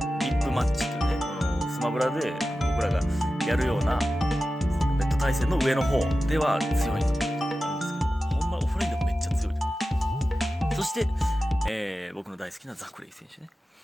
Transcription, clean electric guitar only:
0.01 D3
0.21 D4
0.41 D5
0.62 D5
0.81 D3
1.01 D4
1.22 D5
1.41 F3
1.61 D3
1.81 D4
2.02 D5
2.21 D5
2.41 D3
2.61 D4
2.81 D5
3.01 F3
3.21 D3
3.41 D4
3.61 D5
3.81 D5
4.01 D3
4.21 D4
4.41 D5
4.61 F3
4.81 C#3
5.01 C#4
5.21 C#5
5.41 C#5
5.61 C#3
5.81 C#4
6.01 C#5
6.21 E3
6.41 D3
6.61 D4
6.81 D5
7.02 D5
7.21 D3
7.42 D4
7.62 D5
7.81 F3

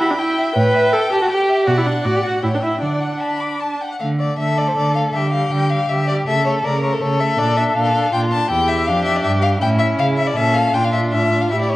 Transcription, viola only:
0.00 E4
0.11 D4
0.18 E4
0.56 B4
0.93 A4
1.12 G4
1.22 F#4
1.30 G4
1.67 F#4
1.78 E4
1.87 D4
2.06 F#4
2.16 G4
2.25 F#4
2.44 E4
2.55 D4
2.63 E4
2.82 D4
4.01 A3
4.21 A3
4.39 A3
4.58 A3
4.77 A3
4.96 A3
5.15 G3
5.33 G3
5.52 G3
5.72 G3
5.90 G3
6.09 G3
6.28 A3
6.46 A3
6.65 A3
6.83 A3
7.02 A3
7.21 A3
7.39 D4
7.58 D4
7.77 D4
7.95 D4
8.14 D4
8.33 D4
8.51 E4
8.89 D4
9.62 C#4
10.37 C#4
10.75 D4
11.13 F4
11.51 G4

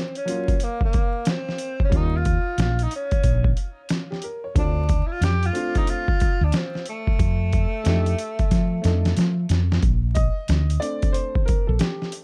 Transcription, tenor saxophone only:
Already playing: C4
0.18 C#4
0.64 A#3
0.84 A#3
1.29 C4
1.84 C#4
1.96 D#4
2.17 F4
2.61 F4
2.83 D#4
2.96 C#4
4.59 D4
5.07 E4
5.12 F4
5.24 G4
5.46 F4
5.78 D#4
5.90 F4
6.44 D4
6.57 C4
6.90 A3

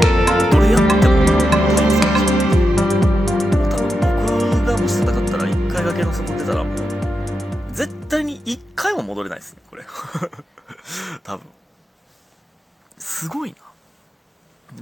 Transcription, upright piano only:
Already playing: F3 A#3 C4 F4 A#4
0.02 A#4
0.27 F4
0.52 D4
0.77 G3
1.03 C4
1.27 G3
1.52 G3
1.77 D4
2.02 G3
2.27 C4
2.53 F3
2.77 G3
3.02 G3
3.27 F4
3.52 D4
3.77 A#3
4.02 F4
4.27 D4
4.53 D4
4.77 F3
5.03 A#3
5.28 F3
5.53 F3
5.78 G3
6.02 G3
6.28 F4
6.53 D4
6.78 A#3
7.03 F4
7.28 D4
7.53 D4
7.78 F3
8.02 A#3
8.27 F3
8.52 F3
8.77 G3
9.02 G3
9.27 F4
9.53 D4
9.78 D4
10.03 A#3
10.28 A#4

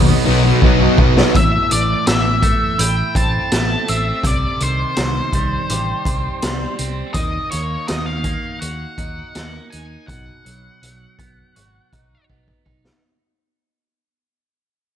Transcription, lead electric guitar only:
1.36 E5
1.72 D5
2.08 E5
2.80 G5
3.17 A5
3.89 E5
4.27 D5
4.63 C5
7.14 D#5
7.51 C#5
7.88 D#5
8.06 F5
8.59 F#5
9.70 G#5
10.07 F#5

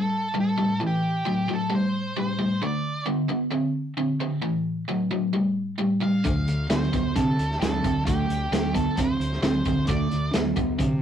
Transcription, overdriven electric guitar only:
Already playing: A2 G3
0.34 A2 G3
0.58 A2 G3
0.80 A2 E3
1.26 A2 F#3
1.48 A2 F#3
1.70 A2 G3
2.17 A2 G3
2.39 A2 G3
2.62 D3 A3
3.06 D3 B3
3.29 D3 B3
3.51 D3 C4
3.97 D3 C4
4.20 D3 C4
4.42 A2 E3
4.88 A2 F#3
5.11 A2 F#3
5.34 A2 G3
5.79 A2 G3
6.01 A2 G3
6.25 D3 A3
6.70 D3 B3
6.93 D3 B3
7.16 D3 C4
7.62 D3 C4
7.84 D3 C4
8.07 D3 A3
8.52 D3 B3
8.74 D3 B3
8.98 D3 C4
9.43 D3 C4
9.66 D3 C4
9.89 D3 A3
10.35 D3 B3
10.56 D3 B3
10.79 D3 C4

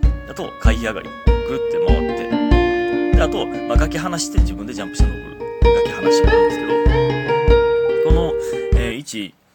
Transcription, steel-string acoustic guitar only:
0.04 D#3 C#5
0.44 C#5
0.65 A#3
1.05 C#5
1.26 A#2 A#4
1.88 A#3 G4
2.09 F4
2.30 A#3 D4
2.51 A#2 F4
2.92 D4
3.12 F3
3.54 D4
3.76 F2
4.37 F3
4.77 G#4
4.99 A#2 G#4
5.40 A#4
5.62 F3 A#4
5.85 G#4
6.03 D4 A#4
6.25 F2 A#4
6.50 G#4
6.70 A#4
6.85 C3 A#4
7.10 G#4
7.26 D3 A#4
7.47 D#3 A#4
7.89 G4
8.11 D#4
8.53 G4
8.75 A#2 C#5

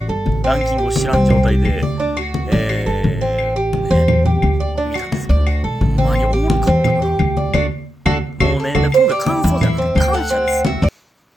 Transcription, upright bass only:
0.09 G1
0.26 A1
1.13 C2
1.65 D2
2.52 A1
2.87 G1
3.04 A1
3.91 E2
4.43 D2
5.29 D2
5.64 B1
5.81 A1
6.67 E2
7.19 D2
7.54 D2
8.06 D2
8.40 D2
8.75 D2
9.44 E2
9.96 D2
10.82 D2

